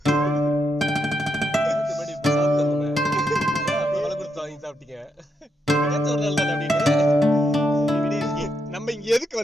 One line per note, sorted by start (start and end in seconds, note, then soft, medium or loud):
0.05 2.23 D3 medium
0.05 0.28 C5 medium
0.28 1.93 D5 medium
0.81 0.88 G5 medium
0.88 0.95 G5 medium
0.95 1.04 G5 medium
1.04 1.11 G5 medium
1.11 1.19 G5 medium
1.20 1.26 G5 soft
1.26 1.34 G5 medium
1.34 1.41 G5 medium
1.42 2.97 G5 medium
1.54 3.26 E5 medium
2.24 4.32 D3 medium
2.24 2.69 D5 medium
2.69 2.96 C5 medium
2.96 3.05 C5 medium
3.05 3.12 C5 medium
3.12 3.18 C5 medium
3.18 3.26 C5 soft
3.27 3.35 C5 soft
3.35 3.41 C5 medium
3.41 3.47 C5 medium
3.48 3.55 C5 medium
3.55 5.54 C5 medium
3.67 4.25 D5 medium
4.25 4.41 D#5 medium
4.41 4.58 D5 medium
4.58 4.74 D#5 medium
4.74 5.52 D5 medium
5.68 6.85 D3 medium
5.68 5.89 C5 loud
5.89 6.86 D5 loud
6.37 7.93 G5 loud
6.70 6.79 E5 medium
6.80 8.52 E5 medium
6.86 8.88 D3 medium
6.86 9.18 D5 medium
7.22 8.55 A3 soft
7.54 8.89 D4 medium
7.88 9.18 E4 medium
8.21 9.18 A4 soft